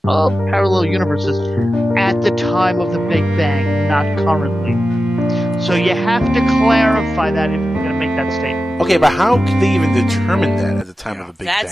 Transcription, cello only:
\new Staff \with { instrumentName = "Cello" } { \time 3/4 \key g \minor \tempo 4 = 117 r2. | r2 r8 f8 | bes4. a8 g8 f8~ | f2~ f8 g8 |
c'4. bes8 g4 | a2~ a8 r8 | c'4. bes8 a8 g8 | }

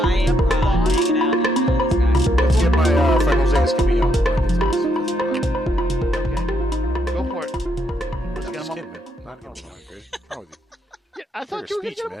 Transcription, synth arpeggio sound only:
\new Staff \with { instrumentName = "Synth arpeggio sound" } { \time 4/4 \key f \minor \tempo 4 = 128 f'16 r16 f'16 bes'16 c''16 r16 f16 ges'16 f'16 ees'16 f'16 f'16 c''16 c'16 c''16 c''16 | f'16 r16 f'16 bes'16 c''16 r16 f16 g'16 f'16 ees'16 f'16 ees'16 f'16 f'16 f''16 c''16 | f'16 f'16 f'16 bes'16 c''16 r16 f16 g'16 f'16 ees'16 f'16 f'16 c''16 c'16 c''16 c''16 | f'16 f'16 f'16 bes'16 c''16 r16 f16 g'16 f'16 ees'16 f'16 f'16 c''16 c'16 c''16 c''16 |
f'16 f'16 f'16 bes'16 c''16 r16 f16 ges'16 f'16 ees'16 f'16 f'16 c''16 c'16 c''16 c''16 | f'16 f'16 f'16 bes'16 c''16 r16 f16 g'16 f'16 ees'16 g'16 c'16 c''16 f'16 f'16 f''16 | }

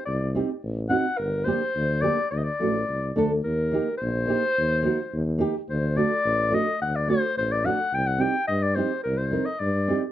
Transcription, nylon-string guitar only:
\new Staff \with { instrumentName = "Nylon-string guitar" } { \time 2/4 \tempo 4 = 107 r8 <c' ees' g'>16 r8. <c' ees' fis'>16 r16 | r8 <bes d' g'>16 r8. <bes d' g'>16 r16 | r8 <a d' fis'>16 r8. <a d' a'>16 r16 | r8 <bes ees' g'>16 r8. <bes ees' g'>16 r16 |
r8 <bes ees' fis'>16 r8. <bes ees' g'>16 r16 | r8 <a d' fis'>16 r8. <a d' fis'>16 r16 | r8 <a d' fis'>16 r8. <a d' fis'>16 r16 | r8 <c' ees' g'>16 r8. <c' ees' g'>16 r16 |
r8 <c' ees' bes'>16 r8. <c' ees' g'>16 r16 | }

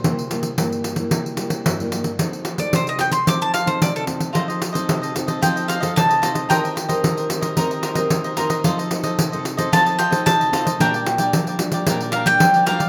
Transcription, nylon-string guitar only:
\new Staff \with { instrumentName = "Nylon-string guitar" } { \time 4/4 \key f \mixolydian \tempo 4 = 112 << { <g bes e'>16 r16 <g bes e'>16 r16 <g bes e'>8. <g bes e'>8. <g bes e'>8. <g bes e'>16 <g bes e'>16 r16 | <c' ees' a'>8 r16 <c' ees' a'>8. <c' ees' a'>16 r16 <c' ees' a'>8 r16 <c' ees' a'>8. <c' ees' a'>8 | <c' ees' a'>8 r16 <c' ees' a'>8. <c' ees' a'>8 <c' ees' a'>8. <c' ees' a'>8. <c' ees' a'>8 | <c' g' bes'>8 r16 <c' g' bes'>8. <c' g' bes'>8 <c' g' bes'>8. <c' g' bes'>8. <c' g' bes'>16 r16 |
<c' ees' a'>8 <c' ees' a'>8. <c' ees' a'>8 <c' ees' a'>16 <c' ees' a'>8 r16 <c' ees' a'>8. <c' ees' a'>16 r16 | <g d' f'>8 r16 <g d' f'>8. <g d' f'>8 <g d' f'>8. <g d' f'>8. <g d' f'>16 r16 | } \\ { c4 g,4 c4 g,4 | f4 c4 f4 c4 | f4 c4 f4 c4 | ees4 ees4 ees4 ees4 |
f4 c4 f4 c4 | bes,4 f4 bes,4 f4 | } >> }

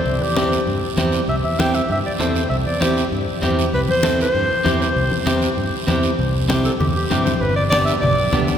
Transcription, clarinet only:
\new Staff \with { instrumentName = "Clarinet" } { \time 4/4 \key c \major \tempo 4 = 196 c''8 g'2 r4. | e''8 e''8 g''8 e''8 e''8 d''8 c''4 | e''8 d''8 c''4 r2 | b'8 c''4 c''2 c''8~ |
c''2. r4 | r4. a'8 g'8 g'4 c''8 | b'8 d''8 d''8 e''8 d''4. r8 | }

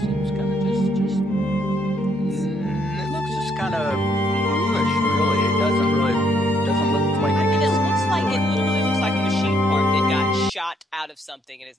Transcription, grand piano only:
\new Staff \with { instrumentName = "Grand piano" } { \clef bass \time 3/4 \key g \minor \tempo 4 = 53 d,16 g'16 bes16 d16 d,16 g'16 bes16 d16 d,16 fis'16 a16 a,16 | g,16 g'16 bes16 d16 g,16 g'16 bes16 d16 g,16 g'16 bes16 d16 | g,16 a'16 c'16 g16 g,16 a'16 c'16 g16 g,16 a'16 c'16 g16 | }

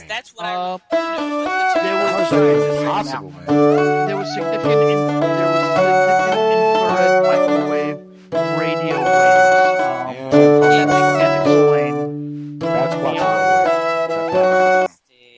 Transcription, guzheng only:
\new Staff \with { instrumentName = "Guzheng" } { \clef bass \time 2/4 \tempo 4 = 106 r2 | r2 | d2 | d2 |
d2 | fis2 | fis2~ | fis8 e4.~ |
e4. r8 | d2 | d2 | e2~ |
e4 fis4 | }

